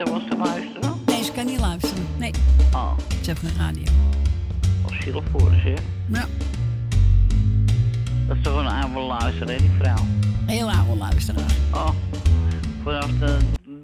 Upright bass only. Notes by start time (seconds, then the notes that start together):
1.96 D#2
2.34 C2
2.73 C#2
3.10 F2
3.36 muted upright bass stroke
3.49 D#2
3.87 C#2
4.25 F2
4.63 F#2
5.01 D#2
5.38 F2
5.64 muted upright bass stroke
5.78 F#2
6.15 C#2
6.53 A#1
6.92 F#1
7.30 G#1
7.68 A#1
8.07 B1
8.44 C#2
8.83 D2
9.20 E2
9.59 F#2
9.96 G#2
10.34 A2
10.73 F#2
11.11 D2
11.49 C#2
11.87 F#2
12.25 E2
12.63 D2
12.89 muted upright bass stroke
13.02 B1
13.40 A1